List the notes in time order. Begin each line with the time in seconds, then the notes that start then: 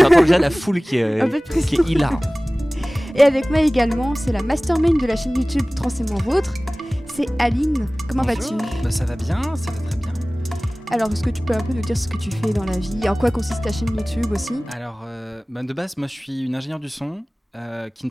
Already playing: C2 B2 C3 G3 E4 G4 C5
0.07 A3
0.31 E3
0.43 A3
1.26 B4
1.50 A1 A3 A4, closed hi-hat, crash
1.63 kick, closed hi-hat
1.71 A3
1.75 A3, closed hi-hat, high woodblock
1.87 closed hi-hat
1.99 A3, snare, closed hi-hat, high woodblock
2.11 closed hi-hat
2.22 E3 E5, kick, closed hi-hat
2.35 A3, closed hi-hat, high woodblock
2.47 E4, closed hi-hat
2.59 D4, closed hi-hat
2.71 closed hi-hat
2.83 C4, snare, closed hi-hat
2.95 A3, kick, closed hi-hat, high woodblock
3.07 closed hi-hat
3.19 A3, closed hi-hat, high woodblock
3.25 closed hi-hat
3.42 A1 A3 C5, closed hi-hat
3.55 kick, closed hi-hat, high woodblock
3.67 E3, closed hi-hat
3.79 A3, closed hi-hat, high woodblock
3.90 E4 B4, snare, closed hi-hat
4.03 D4, closed hi-hat
4.15 closed hi-hat, high woodblock
4.27 C4, kick, closed hi-hat
4.38 A3 A4, closed hi-hat, high woodblock
4.51 closed hi-hat
4.63 D2 A3, closed hi-hat
4.75 snare, closed hi-hat, high woodblock
4.79 high woodblock
4.83 E1, kick, closed hi-hat, high woodblock
4.87 A3, high woodblock
4.91 high woodblock
4.95 high woodblock
4.99 high woodblock
5.10 E1 E3 E5
5.23 A3, closed hi-hat
5.35 C2 E4, closed hi-hat, high woodblock
5.41 closed hi-hat
5.47 D4
5.59 kick, closed hi-hat, high woodblock
5.71 C4, closed hi-hat
5.83 A3, snare, closed hi-hat
5.90 B2
5.95 closed hi-hat
6.03 closed hi-hat
6.07 A3, closed hi-hat
6.19 kick, closed hi-hat, high woodblock
6.30 A3 C5, closed hi-hat
6.43 closed hi-hat
6.55 E3, closed hi-hat, high woodblock
6.67 A3, snare, closed hi-hat
6.73 closed hi-hat
6.79 E4, high woodblock
6.91 D4, kick, closed hi-hat
7.09 closed hi-hat, high woodblock
7.15 C4
7.26 C2 A3 B4, closed hi-hat
7.39 closed hi-hat, high woodblock
7.51 A3, kick
7.63 closed hi-hat
7.75 A3, closed hi-hat, high woodblock
7.87 closed hi-hat
7.99 E3, closed hi-hat, high woodblock
8.11 A3, closed hi-hat
8.23 E4, kick, closed hi-hat
8.35 D4, closed hi-hat, high woodblock
8.47 closed hi-hat
8.59 C4, snare, closed hi-hat
8.63 snare
8.67 C2 E4, snare
8.71 snare, closed hi-hat
8.75 snare
8.79 snare
8.83 kick, closed hi-hat
8.89 kick
8.95 E3, kick, closed hi-hat
9.01 kick
9.07 A3, closed hi-hat
9.19 E2 D3 A3, closed hi-hat
9.31 kick, closed hi-hat
9.43 E3, closed hi-hat, high woodblock
9.55 A3, closed hi-hat
9.58 closed hi-hat
9.61 closed hi-hat
9.64 snare, closed hi-hat
9.67 E4, closed hi-hat, high woodblock
9.70 closed hi-hat
9.73 closed hi-hat
9.76 closed hi-hat
9.79 D4, closed hi-hat
9.91 kick, closed hi-hat
10.03 B3, closed hi-hat, high woodblock
10.15 A3, closed hi-hat
10.21 closed hi-hat
10.39 A3
10.45 closed hi-hat
10.51 snare, closed hi-hat
10.55 closed hi-hat
10.59 kick, closed hi-hat
10.63 A3, closed hi-hat, high woodblock
10.67 closed hi-hat
10.71 closed hi-hat
10.75 closed hi-hat
10.87 E3, closed hi-hat, high woodblock
10.93 closed hi-hat
10.99 A3, closed hi-hat
11.05 closed hi-hat
11.11 E2 E4, closed hi-hat
11.23 D4, kick, closed hi-hat, high woodblock
11.35 closed hi-hat
11.47 B3, high woodblock
11.53 closed hi-hat
11.59 A3, snare, closed hi-hat
11.71 closed hi-hat
11.83 A3, closed hi-hat, high woodblock
11.95 kick, closed hi-hat
12.07 A3, closed hi-hat
12.13 high woodblock
12.19 closed hi-hat
12.31 A2 E3, closed hi-hat
12.43 A3, snare, closed hi-hat, high woodblock
12.47 closed hi-hat
12.51 closed hi-hat
12.55 B1 E4, kick, closed hi-hat
12.59 closed hi-hat
12.63 closed hi-hat
12.67 D4, closed hi-hat, high woodblock
12.71 closed hi-hat
12.73 closed hi-hat
12.75 E1, closed hi-hat
12.91 B3, closed hi-hat
13.02 D2 A3 F#5, closed hi-hat, high woodblock
13.15 closed hi-hat
13.27 F#3 A3, kick, closed hi-hat
13.39 closed hi-hat
13.50 A3 E5, snare, closed hi-hat
13.63 closed hi-hat, high woodblock
13.69 closed hi-hat
13.75 E3 A3
13.87 A3, kick, closed hi-hat, high woodblock
13.98 E4 D5, closed hi-hat
14.11 D4, closed hi-hat
14.23 closed hi-hat, high woodblock
14.35 C4, snare, closed hi-hat
14.47 A3, closed hi-hat, high woodblock
14.58 F#4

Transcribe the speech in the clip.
J'entends déjà la foule qui est, Un peu de qui pression. est hilar. Et avec moi également, c'est la mastermind de la chaîne YouTube Transément Vôtre. C'est Aline. Comment vas-tu? Bah, Ça va bien, ça va très bien. Alors, est-ce que tu peux un peu nous dire ce que tu fais dans la vie? En quoi consiste ta chaîne YouTube aussi? Alors, euh, bah, de base, moi je suis une ingénieure du son euh, qui ne